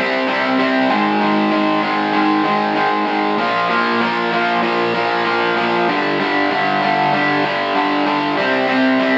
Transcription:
0.00 0.26 C3 medium
0.00 0.26 G3 medium
0.00 0.27 C4 loud
0.27 0.58 C3 medium
0.27 0.58 G3 medium
0.27 0.58 C4 loud
0.59 0.88 C3 loud
0.59 0.88 G3 loud
0.59 0.88 C4 loud
0.89 1.19 G#2 loud
0.89 1.20 D#3 loud
0.89 1.20 G#3 loud
1.20 1.50 G#2 medium
1.20 1.50 D#3 medium
1.20 1.51 G#3 loud
1.51 1.81 G#2 loud
1.51 1.81 D#3 loud
1.51 1.81 G#3 loud
1.82 2.12 G#2 medium
1.82 2.12 D#3 medium
1.82 2.13 G#3 loud
2.13 2.42 G#2 medium
2.13 2.43 D#3 loud
2.13 2.44 G#3 loud
2.43 2.74 G#2 medium
2.43 2.74 D#3 medium
2.43 2.74 G#3 loud
2.75 3.04 G#2 medium
2.75 3.05 D#3 medium
2.75 3.05 G#3 loud
3.05 3.36 G#2 medium
3.05 3.36 D#3 loud
3.05 3.36 G#3 medium
3.37 3.67 A#2 loud
3.37 3.69 F3 loud
3.37 3.70 A#3 loud
3.69 3.99 A#2 medium
3.69 4.01 F3 medium
3.69 4.01 A#3 loud
4.01 4.31 A#2 loud
4.01 4.32 F3 loud
4.01 4.32 A#3 loud
4.32 4.61 A#2 medium
4.32 4.61 F3 medium
4.32 4.61 A#3 medium
4.62 4.92 A#2 loud
4.62 4.93 F3 loud
4.62 4.93 A#3 loud
4.93 5.24 A#2 loud
4.93 5.24 F3 medium
4.93 5.25 A#3 medium
5.25 5.55 A#2 medium
5.25 5.55 F3 medium
5.25 5.56 A#3 medium
5.56 5.85 A#2 medium
5.56 5.86 F3 loud
5.56 5.86 A#3 loud
5.87 6.18 G2 loud
5.87 6.19 D3 loud
5.87 6.20 G3 loud
6.20 6.50 G2 medium
6.20 6.50 D3 medium
6.20 6.51 G3 loud
6.51 6.80 G2 loud
6.51 6.81 D3 loud
6.51 6.82 G3 loud
6.81 7.12 G2 medium
6.81 7.12 D3 medium
6.81 7.12 G3 loud
7.13 7.43 G2 loud
7.13 7.44 D3 loud
7.13 7.44 G3 loud
7.45 7.74 G2 medium
7.45 7.74 D3 medium
7.45 7.75 G3 medium
7.75 8.04 G2 medium
7.75 8.05 D3 medium
7.75 8.05 G3 loud
8.06 8.35 G2 medium
8.06 8.35 D3 loud
8.06 8.35 G3 loud
8.37 8.67 C3 loud
8.37 8.67 G3 loud
8.37 8.68 C4 loud
8.68 8.99 C3 medium
8.68 8.99 G3 medium
8.68 9.00 C4 medium
8.99 9.17 C3 medium
8.99 9.17 G3 loud
8.99 9.17 C4 loud

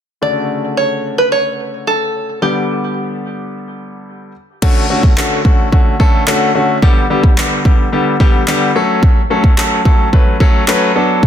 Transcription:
0.22 2.38 C#3 medium
0.22 2.38 D3 medium
0.22 2.38 A3 medium
0.22 2.39 F#4 medium
0.22 0.77 D5 medium
0.77 1.18 C#5 medium
1.18 1.32 B4 medium
1.32 1.89 C#5 medium
1.87 2.42 A4 medium
2.42 4.31 D3 medium
2.42 4.31 G3 medium
2.42 4.31 B3 medium
2.42 2.93 G4 medium
2.42 4.31 G4 medium
4.62 4.84 D3 loud
4.62 4.84 A3 loud
4.62 4.84 C#4 medium
4.62 4.84 F#4 loud
4.62 kick loud
4.62 crash medium
4.90 5.11 D3 medium
4.90 5.12 A3 medium
4.90 5.12 C#4 medium
4.90 5.12 F#4 medium
5.03 kick medium
5.17 5.39 D3 medium
5.17 5.39 A3 medium
5.17 5.39 C#4 medium
5.17 5.39 F#4 medium
5.17 clap loud
5.45 5.66 D3 medium
5.45 5.66 A3 medium
5.45 5.67 C#4 medium
5.45 5.67 F#4 medium
5.45 kick medium
5.72 5.94 D3 medium
5.72 5.94 A3 medium
5.72 5.94 C#4 medium
5.72 5.94 F#4 medium
5.72 kick medium
6.00 6.21 D3 loud
6.00 6.21 A3 medium
6.00 6.22 C#4 loud
6.00 6.22 A4 loud
6.00 kick medium
6.27 6.49 D3 loud
6.27 6.49 A3 loud
6.27 6.49 C#4 loud
6.27 6.49 F#4 loud
6.27 clap loud
6.55 6.76 D3 medium
6.55 6.77 A3 medium
6.55 6.77 C#4 medium
6.55 6.77 F#4 medium
6.82 7.04 D3 loud
6.82 7.04 G3 loud
6.82 7.04 B3 medium
6.82 7.04 G4 loud
6.82 kick loud
7.10 7.32 D3 medium
7.10 7.32 G3 medium
7.10 7.32 B3 medium
7.10 7.32 G4 medium
7.24 kick medium
7.37 7.59 D3 medium
7.37 7.59 G3 medium
7.37 7.59 B3 medium
7.37 7.59 G4 medium
7.37 clap loud
7.65 7.87 D3 medium
7.65 7.87 G3 medium
7.65 7.87 B3 medium
7.65 7.87 G4 medium
7.65 kick medium
7.92 8.14 D3 medium
7.92 8.14 G3 medium
7.92 8.14 B3 medium
7.92 8.14 G4 medium
8.20 8.42 D3 loud
8.20 8.42 G3 loud
8.20 8.42 B3 loud
8.20 8.42 G4 loud
8.20 kick medium
8.48 8.69 D3 loud
8.48 8.69 G3 loud
8.48 8.69 B3 loud
8.48 8.70 G4 loud
8.48 clap loud
8.75 9.19 F#3 medium
8.75 9.19 A3 medium
8.75 9.19 C#4 medium
8.75 9.20 A4 loud
9.03 kick loud
9.30 9.52 F#3 medium
9.30 9.52 A3 medium
9.30 9.52 C#4 medium
9.30 9.52 A4 loud
9.44 kick medium
9.58 9.79 F#3 medium
9.58 9.79 A3 medium
9.58 9.80 C#4 medium
9.58 9.80 A4 medium
9.58 clap loud
9.85 10.07 F#3 medium
9.85 10.07 A3 medium
9.85 10.07 C#4 medium
9.85 10.07 A4 loud
9.85 kick medium
10.13 10.34 F#3 medium
10.13 10.35 A3 medium
10.13 10.35 C#4 medium
10.13 10.35 B4 medium
10.13 kick medium
10.40 10.62 F#3 loud
10.40 10.62 A3 loud
10.40 10.62 C#4 loud
10.40 10.62 A4 loud
10.40 kick medium
10.68 10.89 F#3 loud
10.68 10.90 A3 loud
10.68 10.90 C#4 loud
10.68 10.90 B4 loud
10.68 clap loud
10.95 11.26 F#3 medium
10.95 11.26 B3 medium
10.95 11.26 D4 medium
10.95 11.26 A4 loud
11.23 kick loud

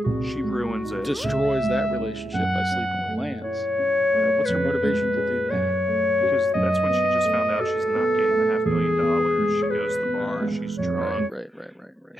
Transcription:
0.04 1.19 C2 soft
0.04 1.24 F#4 medium
0.44 1.07 G#3 soft
0.84 1.19 D#4 soft
1.23 2.31 C#2 soft
1.23 2.17 E5 medium
1.63 2.21 G#3 soft
1.98 2.31 C#4 soft
1.98 2.31 E4 soft
2.34 4.42 F#2 soft
2.34 3.15 F#5 medium
2.71 3.29 C#4 soft
3.08 3.64 A3 soft
3.42 3.99 E4 soft
3.42 4.47 C#5 medium
3.78 4.33 C#4 soft
4.14 4.47 A3 soft
4.45 5.49 F2 soft
4.45 5.52 B4 medium
4.83 5.38 G#3 soft
5.17 5.48 C#4 soft
5.17 5.48 G#4 soft
5.50 6.51 F#2 soft
5.50 6.54 C#5 medium
5.87 6.41 A3 soft
6.22 6.52 C#4 soft
6.22 6.52 F#4 soft
6.54 8.62 F#2 soft
6.54 7.61 D#5 medium
6.89 7.45 B3 soft
7.24 7.80 A3 soft
7.60 8.16 F#4 soft
7.60 8.65 A4 medium
7.95 8.52 B3 soft
8.31 8.66 A3 soft
8.65 10.74 E2 soft
8.65 9.64 G#4 medium
9.02 9.56 B3 soft
9.38 9.91 G#3 soft
9.63 9.72 C#5 soft
9.70 10.27 G#4 soft
9.70 10.51 B4 medium
10.05 10.63 B3 soft
10.40 10.78 G#3 soft
10.79 11.30 F2 soft
10.79 11.30 C#5 medium
11.17 11.30 G#3 soft

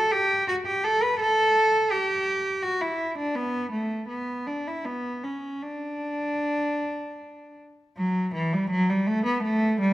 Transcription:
0.00 0.11 A4 loud
0.12 0.47 G4 loud
0.48 0.55 F#4 loud
0.67 0.83 G4 medium
0.84 1.01 A4 loud
1.03 1.20 B4 loud
1.20 1.90 A4 loud
1.91 2.63 G4 loud
2.63 2.81 F#4 loud
2.81 3.17 E4 medium
3.18 3.35 D4 medium
3.36 3.72 B3 loud
3.72 4.08 A3 medium
4.08 4.45 B3 medium
4.47 4.66 D4 medium
4.67 4.85 E4 medium
4.85 5.23 B3 medium
5.24 5.63 C#4 medium
5.63 7.60 D4 medium
7.98 8.32 F#3 medium
8.35 8.53 E3 medium
8.53 8.71 G3 medium
8.70 8.89 F#3 loud
8.89 9.08 G3 medium
9.07 9.26 A3 loud
9.25 9.44 B3 medium
9.43 9.80 A3 loud
9.81 9.93 G3 loud

